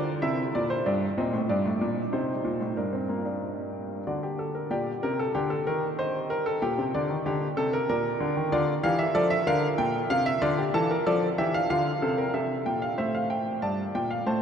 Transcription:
Already playing: D3 F4 D5
0.22 C3 E4 E5
0.55 A#2 D5
0.70 C5
0.86 G2 D4 D5
1.18 A#2 C4 D#5
1.33 A2
1.49 G2 D4 D5
1.65 A2
1.81 A#2
2.12 C3 D#4 C5
2.44 A#2
2.61 A2
2.77 G2 D4 A#4
2.93 C4
3.09 A#3
3.25 D4
4.07 D3 F#4 D5
4.23 G4
4.39 A4
4.55 A#4
4.70 A#2 G4 D5
5.03 C3 A#4
5.19 A4
5.35 D3 G4
5.50 A4
5.67 D#3 A#4
5.99 C5 D#5
6.30 A#4
6.46 A4
6.62 A#2 G4 G5
6.78 C3
6.94 D3 D5
7.10 D#3
7.26 D3 G4
7.57 C3 A4
7.73 A#4
7.89 A#2 A#4 D5
8.20 D3
8.36 D#3
8.52 D3 F4 D5
8.83 E3 G4 F5
8.99 E5
9.15 F3 A4 D5
9.30 E5
9.47 D3 A#4 F5
9.78 A#2 G5
10.10 C3 F5
10.26 E5
10.42 D3 F4 D5
10.58 G4
10.74 E3 A4 A5
10.91 A#4
11.07 F3 A4 D5
11.38 E3 G4 E5
11.54 F5
11.70 D3 F4 F5
12.02 C3 A4
12.18 A#4
12.34 C3 A4 E5
12.66 A#2 G5
12.82 F5
12.98 A2 C5 E5
13.15 F5
13.30 G5
13.62 G2 D5 A5
13.95 A#2 G5
14.11 F5
14.26 A2 C5 A5

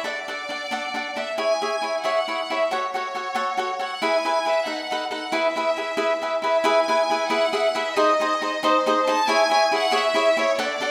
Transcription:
0.04 D4 A4 D5 F#5
0.28 D4 A4 D5 F#5
0.49 D4 A4 D5 F#5
0.71 D4 A4 D5 F#5
0.94 D4 A4 D5 F#5
1.16 D4 A4 D5 E5 F#5
1.38 E4 G#4 C#5 E5 G#5
1.61 E4 G#4 C#5 E5
1.82 E4 G#4 C#5 E5
2.04 E4 G#4 C#5 E5 F#5
2.28 E4 G#4 C#5 E5
2.50 E4 G#4 C#5 E5
2.71 F#4 A4 C#5 F#5
2.94 F#4 A4 C#5 F#5
3.15 F#4 A4 C#5 F#5
3.35 F#4 A4 C#5 F#5
3.57 F#4 A4 C#5 F#5
3.79 F#4 A4 C#5 F#5
4.02 E4 G#4 B4 E5 G#5
4.25 E4 G#4 B4 E5
4.45 E4 G#4 B4 E5
4.66 D#4 A4 B4 F#5
4.91 D#4 A4 B4 F#5
5.10 D#4 A4 B4 F#5
5.32 E4 G#4 B4 E5
5.56 E4 G#4 B4 E5
5.77 E4 G#4 B4 E5
5.97 E4 G#4 B4 E5
6.22 E4 G#4 B4 E5
6.42 E4 G#4 B4 E5
6.63 E4 G#4 B4 E5 G#5
6.88 E4 G#4 B4 E5
7.10 E4 G#4 B4 E5
7.29 E4 G#4 B4 E5 F#5
7.53 E4 G#4 B4 E5
7.74 E4 G#4 B4 E5
7.93 D#4 G#4 D#5
7.97 C5
8.20 D#4 G#4 C5 D#5
8.41 D#4 G#4 C5 D#5
8.61 D#4 G#4 C5 D#5
8.86 D#4 G#4 C5 D#5
9.06 D#4 G#4 C5 D#5 A5
9.27 E4 G#4 C#5 E5 G#5
9.50 E4 G#4 C#5 E5
9.71 E4 G#4 C#5 E5 F#5
9.91 E4 G#4 C#5 E5
10.14 E4 G#4 C#5 E5
10.37 E4 G#4 C#5 E5
10.59 D4 A4 D5 F#5
10.81 D4 A4 D5 F#5

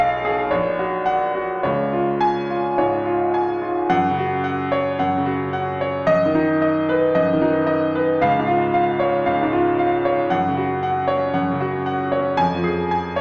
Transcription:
Already playing: B1 G#4 C#5
0.00 F5
0.25 G#4
0.51 A#1 C#5
0.79 F#4
1.06 F#5
1.35 F#4
1.63 C#2 C#5
1.93 F4
2.21 G#5
2.50 F4
2.78 G#2 C#5
3.06 F4
3.34 G#5
3.62 F4
3.90 F#2 F#5
4.09 C#3
4.19 F#4
4.44 F#5
4.72 C#5
4.99 F#2 F#5
5.17 C#3
5.26 F#4
5.53 F#5
5.81 C#5
6.07 F#2 D#5
6.25 D#3
6.35 D#4
6.62 D#5
6.89 B4
7.15 F#2 D#5
7.33 D#3
7.41 D#4
7.67 D#5
7.95 B4
8.21 C#2 F5
8.39 G#2
8.47 F4
8.74 F5
9.00 C#5
9.26 C#2 F5
9.43 G#2
9.53 F4
9.79 F5
10.05 C#5
10.30 F#2 F#5
10.48 C#3
10.57 F#4
10.83 F#5
11.08 C#5
11.17 C#4
11.34 F#2 F#5
11.51 C#3
11.61 F#4
11.86 F#5
12.12 C#5
12.19 C#4
12.37 F2 G#5
12.54 F3
12.64 G#4
12.91 G#5
13.16 C#5

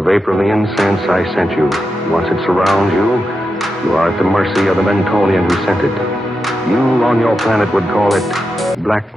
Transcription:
0.30 E3 G#3 B3 E4 F#4 B4
0.79 clap
1.02 G#3 B3 E4 F#4
1.48 G#3 B3 E4 F#4
1.73 clap
2.19 G#3 B3 E4 F#4
2.68 clap
2.90 G#3 B3 E4 F#4
3.62 clap
4.08 G#2 D#3 G#3 B3 D#4 G#4
4.56 clap
4.80 G#2 G#3 B3 D#4 G#4
5.26 G#2 G#3 B3 D#4 G#4
5.51 clap
5.97 B2 F#3 B3 D#4 F#4
6.45 clap
6.68 B2 F#3 B3 D#4 F#4
7.40 clap
7.86 E3 G#3 B3 E4 F#4 B4
8.11 open hi-hat
8.34 clap
8.58 G#3 B3 E4 F#4 C#5, open hi-hat
8.70 C#5

